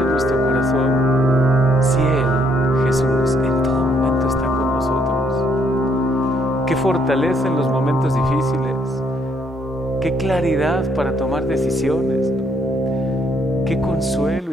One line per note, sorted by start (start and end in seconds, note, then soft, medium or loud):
0.00 8.94 C2 medium
0.00 8.93 C3 medium
0.00 8.95 G#3 medium
0.00 11.82 F4 medium
0.00 8.95 C5 medium
0.00 14.40 D#5 medium
8.95 14.40 C2 medium
8.95 14.40 C3 medium
8.95 14.40 G3 medium
8.95 14.40 C4 medium
8.95 14.40 C5 medium
9.56 14.40 D#4 medium
9.62 14.40 C5 medium